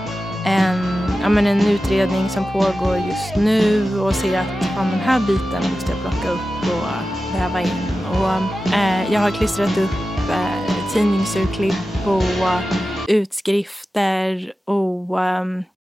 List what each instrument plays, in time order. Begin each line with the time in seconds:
0.05 picked electric bass A1, overdriven electric guitar A2 E3 A3, lead electric guitar C#5, open hi-hat
0.31 picked electric bass A1, overdriven electric guitar A2 E3, open hi-hat
0.56 picked electric bass A1, overdriven electric guitar A2 E3, lead electric guitar E5, snare, open hi-hat
0.71 snare
0.82 picked electric bass C#2, overdriven electric guitar A2 E3 A3, open hi-hat
1.07 picked electric bass D1, overdriven electric guitar D2 A2 D3, lead electric guitar A4, kick, open hi-hat
1.32 picked electric bass F1, overdriven electric guitar D2 A2, kick, open hi-hat
1.58 picked electric bass D1, overdriven electric guitar D2 A2 D3, lead electric guitar C5, snare, open hi-hat
1.84 picked electric bass C2, overdriven electric guitar C3 G3 C4, lead electric guitar C5, kick, open hi-hat
2.08 picked electric bass C2, overdriven electric guitar C3 G3 C4, lead electric guitar A4, open hi-hat
2.34 picked electric bass C2, overdriven electric guitar C3 G3, lead electric guitar G4, open hi-hat
2.58 picked electric bass C2, overdriven electric guitar C3 G3, snare, open hi-hat
2.84 picked electric bass G1, overdriven electric guitar G2 D3 G3, kick, open hi-hat
3.09 picked electric bass G1, overdriven electric guitar G2 D3, open hi-hat
3.34 picked electric bass A#1, overdriven electric guitar G2 D3, kick, open hi-hat
3.59 picked electric bass C2, overdriven electric guitar C3 G3 C4, snare, open hi-hat
3.85 picked electric bass C2, overdriven electric guitar C3 G3, open hi-hat
4.09 picked electric bass C2, overdriven electric guitar C3 G3 C4, lead electric guitar A4, kick, crash
4.36 picked electric bass C2
4.48 lead electric guitar G4
4.61 picked electric bass C2, overdriven electric guitar C3 G3 C4, snare, open hi-hat
4.85 picked electric bass G2, overdriven electric guitar C3 G3 C4
4.98 lead electric guitar F4
5.10 picked electric bass C2, overdriven electric guitar C3 G3 C4, lead electric guitar D5, open hi-hat
5.25 snare
5.36 picked electric bass C2, kick
5.61 picked electric bass C2, overdriven electric guitar C3 G3 C4, lead electric guitar C5, snare, open hi-hat
5.85 picked electric bass C2, overdriven electric guitar C3 G3 C4, kick
6.11 picked electric bass D1, overdriven electric guitar D2 A2 D3, lead electric guitar B4, kick, open hi-hat
6.37 picked electric bass D1
6.60 picked electric bass D1, overdriven electric guitar D2 A2 D3, lead electric guitar A4, snare, open hi-hat
6.87 picked electric bass A1, overdriven electric guitar D2 A2 D3
7.12 picked electric bass D1, overdriven electric guitar D2 A2 D3, open hi-hat
7.38 picked electric bass D1, kick
7.62 picked electric bass D1, overdriven electric guitar D2 A2 D3, snare, open hi-hat
7.88 picked electric bass G1, overdriven electric guitar D2 A2 D3, kick
8.12 picked electric bass A1, overdriven electric guitar A2 E3 A3, lead electric guitar B4, kick, open hi-hat
8.39 picked electric bass A1
8.52 lead electric guitar A4
8.62 picked electric bass A1, overdriven electric guitar A2 E3 A3, snare, open hi-hat
8.89 picked electric bass E2, overdriven electric guitar A2 E3 A3
9.13 picked electric bass A1, overdriven electric guitar A2 E3 A3, lead electric guitar E5, open hi-hat
9.41 picked electric bass A1, kick
9.65 picked electric bass A1, overdriven electric guitar A2 E3 A3, lead electric guitar C#5, snare, open hi-hat
9.91 picked electric bass A1, overdriven electric guitar A2 E3 A3, kick
10.16 picked electric bass G1, overdriven electric guitar G2 D3 G3, lead electric guitar D5, kick, open hi-hat
10.42 picked electric bass G1, lead electric guitar B4
10.66 picked electric bass G1, overdriven electric guitar G2 D3 G3, snare, open hi-hat
10.92 picked electric bass D2, overdriven electric guitar G2 D3 G3, lead electric guitar C#5
11.17 picked electric bass A1, overdriven electric guitar A2 E3 A3, open hi-hat
11.32 snare
11.44 picked electric bass A1, kick
11.68 picked electric bass A1, overdriven electric guitar A2 E3 A3, snare, open hi-hat
11.93 picked electric bass E1, overdriven electric guitar A2 E3 A3, kick
12.18 picked electric bass D1, overdriven electric guitar D2 A2 D3 A3 F4, tonewheel organ A3 D4 F4 D5, kick, crash
12.43 picked electric bass D1, overdriven electric guitar D3 A3 F4, lead electric guitar F5, crash
12.69 picked electric bass D1, overdriven electric guitar A2 D3 A3 F4, snare, crash
12.95 overdriven electric guitar D2 A2 D3 A3 F4, lead electric guitar D5, crash